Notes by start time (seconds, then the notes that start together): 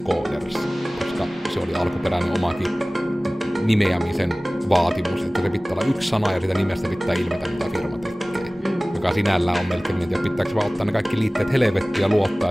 0.11 F1 G#4, shaker
0.25 C#3 F#3 A#3 F4 F#4, mid tom, high conga, shaker
0.41 C2, floor tom, shaker
0.55 C#2 C#3 G#3 C4 F4 C5, kick, downlifter, low conga, shaker
0.85 C#5, shaker
1.00 C#3 G#3 C4 F4 C#5, finger snap, cross-stick, high conga, shaker
1.15 kick, low conga, shaker
1.45 C2 C#3 G#3 C4 F4 C5, finger snap, cross-stick, shaker
1.61 shaker
1.75 C#2 C#3 G#3 C4 F4 D#5, kick, low conga, shaker
2.05 C#5, high conga, shaker
2.21 C#3 G#3 C4 F4 C5, high conga, shaker
2.35 finger snap, kick, cross-stick, shaker
2.51 D#5
2.65 C#3 G#3 C4 F4, finger snap, cross-stick, high conga, shaker
2.81 C#5, shaker
2.95 C#2 C#3 G#3 C4 F4 C5, kick, low conga, shaker
3.25 C#5, shaker
3.40 C#3 G#3 C4 F4 C#5, finger snap, cross-stick, high conga, shaker
3.55 A#4, kick, low conga, shaker
3.85 C2 C#3 G#3 C4 F4 C5, shaker
4.01 G#4, shaker
4.15 C#2, kick, low conga, shaker
4.31 A#4
4.45 C#3 G#3 C4 F4 C5, high conga, shaker
4.61 high conga, shaker
4.75 finger snap, kick, cross-stick, shaker
4.91 A#1 D#5
5.05 C#3 G#3 C4 F4 C#5, finger snap, cross-stick, high conga, shaker
5.21 F1, shaker
5.35 F#1 C#3 F#3 A#3 F4 A#4, kick, low conga, shaker
5.65 C#5, shaker
5.80 C#3 F#3 A#3 F4 C#5, finger snap, cross-stick, high conga, shaker
5.95 kick, low conga, shaker
6.25 F1 C#3 F#3 A#3 F4 A#4, finger snap, cross-stick, shaker
6.41 shaker
6.55 F#1 C#3 F#3 A#3 F4 D#5, kick, low conga, shaker
6.85 C#5, high conga, shaker
7.00 C#3 F#3 A#3 F4 A#4, high conga, shaker
7.15 finger snap, kick, cross-stick, shaker
7.31 D#5
7.45 C#3 F#3 A#3 F4, finger snap, cross-stick, high conga, shaker
7.61 C#5, shaker
7.75 F#1 C#3 F#3 A#3 F4 A#4, kick, low conga, shaker
8.05 C#5, shaker
8.20 C#3 F#3 A#3 F4 C#5, finger snap, cross-stick, high conga, shaker
8.35 A#4, kick, low conga, shaker
8.65 F1 C#3 F#3 A#3 F4 C#5, low conga, shaker
8.81 G#4, shaker
8.95 F#1, kick, low conga, shaker
9.11 A#4, kick
9.25 C#3 F#3 A#3 F4 C#5, finger snap, cross-stick, high conga, shaker
9.41 F1, high conga, shaker
9.55 finger snap, kick, cross-stick, clap, shaker
9.71 G#1 D#5
9.85 C2 C#3 F#3 A#3 F4 C#5, finger snap, cross-stick, high conga, shaker
10.01 shaker
10.15 C#2 C#3 G#3 C4 F4 C5, kick, low conga, shaker
10.45 C#5, shaker
10.60 C#3 G#3 C4 F4 C#5, finger snap, cross-stick, high conga, shaker
10.75 kick, low conga, shaker
11.05 C2 C#3 G#3 C4 F4 C5, finger snap, cross-stick, shaker
11.21 shaker
11.35 C#2 C#3 G#3 C4 F4 D#5, kick, low conga, shaker
11.65 C#5, high conga, shaker
11.81 C#3 G#3 C4 F4 C5, high conga, shaker
11.95 finger snap, kick, cross-stick, clap, shaker
12.11 D#5
12.25 C#3 G#3 C4 F4, finger snap, cross-stick, high conga, shaker
12.41 C#5, shaker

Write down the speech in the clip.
Coders, koska se oli alkuperäinen omakin nimeämisen vaatimus, että se pitää olla yksi sana ja sitä nimestä pitää ilmetä, mitä firma tekee. Mm. Joka sinällään on melkein, en tiedä, pitääkö vaan ottaa ne kaikki liitteet helvettiä ja luottaa,